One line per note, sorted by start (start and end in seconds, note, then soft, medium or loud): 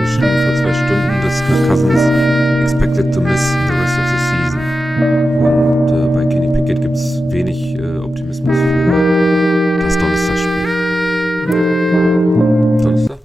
0.00 0.21 A#2 medium
0.00 0.22 A3 medium
0.00 0.22 D4 medium
0.00 0.16 A4 loud
0.00 0.22 C5 loud
0.17 1.25 C3 medium
0.17 1.26 A#3 medium
0.17 1.27 D#4 medium
0.22 0.67 A#4 loud
0.22 1.28 D5 medium
0.65 1.11 F4 medium
1.09 1.76 G4 medium
1.49 1.83 C3 medium
1.49 1.84 A#3 medium
1.49 1.85 D#4 medium
1.54 1.86 A#4 medium
1.89 3.21 C3 medium
1.89 1.97 A4 medium
1.94 3.22 A#3 medium
1.94 3.23 D#4 medium
1.94 2.82 A#4 loud
1.94 3.24 D5 medium
3.27 3.71 G4 loud
3.70 4.50 F4 loud
4.50 4.58 D4 medium
4.57 5.23 D#4 medium
4.96 5.31 C3 medium
4.96 5.31 A#3 medium
4.96 5.32 D#4 medium
5.02 5.33 D5 medium
5.39 6.69 C3 medium
5.39 6.70 A#3 medium
5.39 6.71 D#4 medium
5.45 6.72 D5 medium
8.44 8.78 C3 medium
8.44 8.79 A#3 medium
8.44 8.92 D#4 medium
8.44 8.80 D#4 medium
8.49 8.81 G4 medium
8.87 10.17 F3 medium
8.87 10.18 D#4 medium
8.91 9.77 G4 loud
8.91 10.19 G4 medium
8.91 10.20 A#4 loud
9.78 10.67 G4 loud
10.65 11.45 A#4 loud
11.46 11.85 F3 medium
11.46 11.86 D#4 medium
11.46 11.54 B4 medium
11.51 11.86 G4 medium
11.51 11.87 A4 medium
11.51 12.19 C5 medium
11.92 12.26 F3 medium
11.92 12.27 D#4 medium
11.92 12.28 G4 medium
11.97 12.29 A4 medium
12.35 13.07 A#2 medium
12.35 13.07 A3 medium
12.35 13.07 D4 medium
12.41 13.07 C5 medium